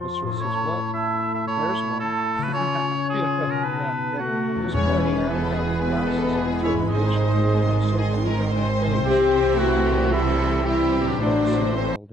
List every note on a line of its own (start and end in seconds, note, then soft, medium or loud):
0.00 0.34 F2 soft
0.00 0.37 F3 medium
0.00 0.36 C4 soft
0.00 0.38 F4 soft
0.00 0.39 F4 medium
0.00 0.35 A4 soft
0.00 0.41 C6 medium
0.22 2.48 A2 medium
0.26 2.41 C#4 medium
0.31 2.53 E4 soft
0.36 2.55 A4 soft
0.40 2.52 A3 medium
0.40 0.90 E4 medium
0.40 0.90 C#5 medium
0.40 0.91 A5 medium
0.93 1.46 E4 medium
0.93 1.33 E5 medium
0.93 1.47 A5 medium
1.34 1.47 E5 medium
1.47 2.00 E4 medium
1.47 1.99 C#5 loud
1.47 2.01 A5 medium
2.00 2.56 E4 medium
2.00 2.44 A4 medium
2.00 2.55 A5 medium
2.38 3.58 C#3 medium
2.42 3.60 C#4 medium
2.42 2.53 B4 medium
2.47 3.62 F4 medium
2.51 2.93 F4 medium
2.51 3.64 G#4 medium
2.51 3.08 C#5 loud
2.56 3.65 C#4 medium
2.56 2.86 G#5 medium
3.09 3.66 F4 medium
3.09 3.52 G#4 medium
3.09 3.64 G#5 medium
3.46 4.67 B2 medium
3.51 4.69 D#4 soft
3.51 3.65 A#4 medium
3.55 4.71 F#4 soft
3.60 4.74 A4 soft
3.60 4.18 B4 medium
3.65 4.14 B3 medium
3.65 4.19 D#4 medium
3.65 4.47 A5 medium
4.18 4.70 A3 medium
4.18 4.45 B3 medium
4.18 4.70 F#4 medium
4.18 4.70 F#5 medium
4.47 4.71 C#4 medium
4.55 6.82 E2 medium
4.60 6.85 B3 soft
4.64 6.87 E4 soft
4.69 5.26 C#4 loud
4.69 6.84 G#4 soft
4.73 6.85 E1 medium
4.73 6.86 E2 medium
4.73 5.51 E2 medium
4.73 5.27 E3 medium
4.73 6.86 E3 medium
4.73 6.86 G#3 medium
4.73 5.27 C#4 medium
4.73 4.86 G#4 medium
4.73 5.27 C#5 medium
4.73 4.99 C#5 medium
4.73 4.87 G#5 medium
4.86 5.01 B4 medium
4.86 5.00 B5 medium
5.00 5.14 G#4 medium
5.00 5.28 B4 medium
5.00 5.14 G#5 medium
5.13 5.27 B4 soft
5.13 5.27 B5 soft
5.27 5.80 E3 medium
5.27 5.66 B3 medium
5.27 5.81 B3 medium
5.27 5.40 G#4 medium
5.27 5.55 A4 medium
5.27 5.81 B4 medium
5.27 5.40 G#5 soft
5.42 5.55 B4 medium
5.42 5.56 B5 medium
5.54 5.81 G#4 medium
5.54 5.68 G#4 soft
5.54 5.68 G#5 soft
5.68 5.81 B4 soft
5.68 5.82 B5 medium
5.80 6.61 E3 medium
5.80 6.65 B3 medium
5.80 6.61 B3 medium
5.80 5.93 G#4 medium
5.80 6.08 B4 medium
5.80 6.45 B4 medium
5.80 5.93 G#5 medium
5.94 6.08 B4 medium
5.94 6.08 B5 medium
6.07 6.22 G#4 soft
6.07 6.35 A4 medium
6.07 6.22 G#5 soft
6.21 6.35 B4 medium
6.21 6.35 B5 medium
6.35 6.48 G#4 medium
6.35 6.63 G#4 medium
6.35 6.48 G#5 medium
6.49 6.63 B4 medium
6.49 6.63 B5 medium
6.62 6.89 G#3 medium
6.62 6.75 E4 medium
6.62 6.89 E4 medium
6.62 6.77 G#4 medium
6.62 6.72 C#5 medium
6.62 6.75 E5 medium
6.62 6.77 G#5 medium
6.72 8.98 G#2 medium
6.76 8.90 C4 medium
6.76 6.91 B4 medium
6.76 6.91 B5 medium
6.81 9.02 D#4 medium
6.85 9.05 G#4 soft
6.89 9.01 G#1 medium
6.89 9.01 G#2 medium
6.89 9.01 D#3 medium
6.89 8.22 G#3 medium
6.89 11.17 C4 medium
6.89 8.21 D#4 medium
6.89 8.22 D#4 medium
6.89 7.95 C5 medium
6.89 8.21 D#5 medium
6.89 7.03 D#5 medium
6.89 7.03 G#5 medium
7.05 7.18 C5 medium
7.05 7.18 C6 medium
7.18 7.31 D#5 medium
7.18 7.31 G#5 medium
7.30 7.44 C5 medium
7.30 7.43 C6 medium
7.45 7.57 D#5 medium
7.45 7.57 G#5 medium
7.59 7.71 C5 medium
7.59 7.71 C6 medium
7.71 7.85 D#5 medium
7.71 7.84 G#5 medium
7.85 7.98 C5 medium
7.85 7.98 C6 medium
7.98 8.06 G#4 medium
7.98 8.11 D#5 medium
7.98 8.11 G#5 medium
8.12 8.25 C5 medium
8.12 8.25 C6 medium
8.25 8.51 A#4 medium
8.25 8.38 D#5 medium
8.25 8.38 G#5 medium
8.38 8.51 C5 medium
8.38 8.52 C6 medium
8.51 9.56 C5 medium
8.51 8.65 D#5 medium
8.51 8.65 G#5 medium
8.68 8.80 C5 medium
8.68 8.80 C6 medium
8.81 8.93 D#5 medium
8.81 8.93 G#5 medium
8.87 11.14 C3 medium
8.91 11.06 C4 medium
8.91 9.05 C5 medium
8.91 9.05 C6 medium
8.96 11.10 E4 medium
9.00 11.20 G3 medium
9.00 9.54 G4 medium
9.00 9.59 G5 loud
9.05 11.16 C2 medium
9.05 11.17 C3 medium
9.05 11.96 E3 medium
9.05 9.55 C4 loud
9.05 9.55 G4 loud
9.05 10.10 C5 medium
9.05 10.09 E5 medium
9.57 10.12 A3 medium
9.57 9.85 E4 medium
9.57 10.12 F#4 loud
9.57 10.11 F#4 medium
9.57 10.12 F#5 loud
9.86 10.13 G4 medium
10.12 10.66 G3 medium
10.12 10.64 E4 loud
10.12 10.65 E4 medium
10.12 10.67 A4 medium
10.12 10.66 C5 medium
10.12 10.65 E5 medium
10.12 10.66 E5 medium
10.66 11.06 G3 medium
10.66 11.06 E4 medium
10.66 11.09 E4 medium
10.66 11.19 G4 medium
10.66 11.09 E5 medium
10.66 11.20 E5 medium
10.70 11.20 C5 medium
11.03 11.96 A2 medium
11.07 11.19 F#3 medium
11.07 11.96 C4 soft
11.07 11.21 D4 medium
11.07 11.19 D4 medium
11.07 11.20 D5 medium
11.12 11.96 E4 soft
11.16 11.96 A4 soft
11.20 11.96 A1 medium
11.20 11.96 A2 medium
11.20 11.73 F#3 medium
11.20 11.96 A3 medium
11.20 11.73 D4 loud
11.20 11.74 D4 medium
11.20 11.96 C5 medium
11.20 11.74 C5 medium
11.20 11.74 D5 medium
11.20 11.74 E5 medium
11.75 11.96 E3 medium
11.75 11.96 C4 medium
11.75 11.96 C5 medium
11.75 11.96 E5 medium